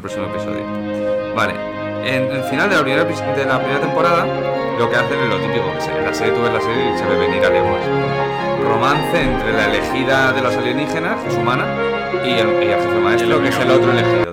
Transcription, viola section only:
\new Staff \with { instrumentName = "Viola section" } { \time 6/8 \key aes \major \tempo 4. = 109 ees'8 ees'8 ees'8 ees'8 ees'8 ees'8 | ees'8 ees'8 ees'8 ees'8 ees'8 ees'8 | <c' ees'>8 <aes c'>8 <c' ees'>8 <aes c'>8 <c' ees'>8 <aes c'>8 | <f des'>8 <aes c'>8 <f des'>8 <aes c'>8 <f des'>8 <aes c'>8 |
<bes des'>8 <f bes>8 <bes des'>8 <f bes>8 <bes des'>8 <f bes>8 | <g ees'>8 <ees g'>8 <g ees'>8 <ees g'>8 <g ees'>8 <ees g'>8 | <f c'>8 aes8 <f c'>8 aes8 <f c'>8 aes8 | <f des'>8 <aes f'>8 <f des'>8 <aes f'>8 <f des'>8 <aes f'>8 |
<ees c'>8 <aes ees'>8 <ees c'>8 <f des'>8 <g bes>8 <f des'>8 | <ees c'>8 <aes ees'>8 <ees c'>8 ees'8 c'8 bes8 | \key des \major f'8. ges'16 aes'8 bes'8 aes'8 ges'8 | f'2. |
des'8. ees'16 f'8 ges'8 f'8 ees'8 | }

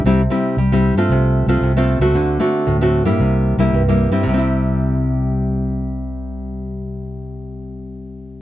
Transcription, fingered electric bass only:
\new Staff \with { instrumentName = "Fingered electric bass" } { \clef bass \time 4/4 \key c \major \tempo 4 = 114 c,8 r8 c,8. g,16 c,8. c,16 c,8. des,16 | d,8 r8 d,8. g,16 c,8. c,16 c,8. g,16 | c,1~ | c,1 | }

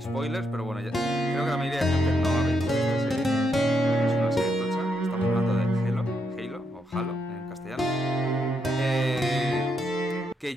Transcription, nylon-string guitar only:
\new Staff \with { instrumentName = "Nylon-string guitar" } { \time 4/4 \key bes \minor \tempo 4 = 70 bes,4 <bes c' des'>4 f,4 <des bes' c''>4 | ees4 <des' ees' ges'>4 bes,4 <des' ees' ges'>4 | f4 <ees' f' a'>4 c4 <ees' f' a'>4 | }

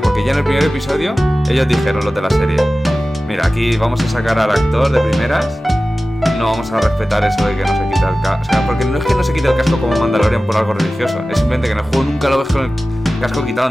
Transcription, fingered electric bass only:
\new Staff \with { instrumentName = "Fingered electric bass" } { \clef bass \time 4/4 \key d \mixolydian \tempo 4 = 106 g,,2 d,2 | d,2 a,,2 | d,2 a,,2 | g,,4 g,,4 a,,4 b,,4 |
c,2 g,2 | d,2 a,,2 | }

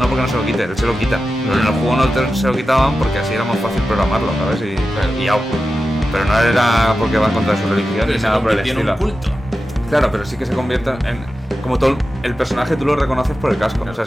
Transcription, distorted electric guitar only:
\new Staff \with { instrumentName = "Distorted electric guitar" } { \time 4/4 \key c \minor \tempo 4 = 120 <c g c'>8 <d a d'>8 r8 <aes ees' aes'>8 <c' g' c''>4 <ees bes ees'>4 | <d a d'>8 <c g>8 r8 <ees bes ees'>8 <g d' g'>4. <c g c'>8 | <c g c'>8 <d a d'>8 r8 <aes ees' aes'>8 <c' g' c''>4 <ees bes ees'>4 | <d a d'>8 <ees bes ees'>8 <g d' g'>8 <aes ees' aes'>8 <c g c'>8 <f c' f'>8 <g d' g'>4 |
r1 | r1 | r1 | }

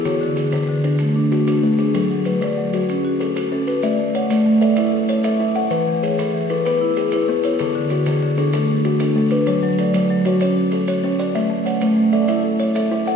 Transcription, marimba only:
\new Staff \with { instrumentName = "Marimba" } { \time 12/8 \key a \major \tempo 4. = 128 << { <gis' cis''>4 r8 b'4. r8 d'4. fis'4 | b'4 r8 d''4 gis'4 fis'4. a'4 | d''4 fis''8 d''4 d''4 a'4. e''4~ | e''8 r8 cis''8 a'4 a'4 e'4. b'4~ |
b'8 r8 b'8 gis'4 gis'4 d'4. a'4~ | a'8 r8 d''8 b'4 b'4 fis'4. cis''4~ | cis''8 r8 fis''4. d''4 a'4. e''4 | } \\ { e'8 d4 r8 d4 a4 r8 d'4 d'8~ | d'8 fis4 r8 fis4 cis'4 r8 fis'4 fis'8~ | fis'8 a4 r8 a4 e'4 r8 a'4 a'8~ | a'8 e4 r8 e4 b4 r8 e'4 e'8~ |
e'8 d4 r8 d4 a4 r8 d'4 d'8~ | d'8 fis4 r8 fis4 cis'4 r8 fis'4 fis'8~ | fis'8 a4 r8 a4 e'4 r8 a'4 a'8 | } >> }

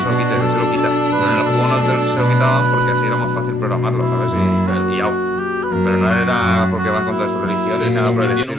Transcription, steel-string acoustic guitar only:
\new Staff \with { instrumentName = "Steel-string acoustic guitar" } { \clef bass \time 3/4 \key fis \phrygian \tempo 4 = 85 << { d'4 d'4 a4 | a'4 d'4 a4 | ais4 e'4 ais4 | e'4 ais4 ais4 | } \\ { b,8 fis4 fis4 fis8 | b,8 fis4 fis4 fis8 | fis,8 fis4 fis4 fis8 | fis,8 fis4 fis4 fis8 | } >> }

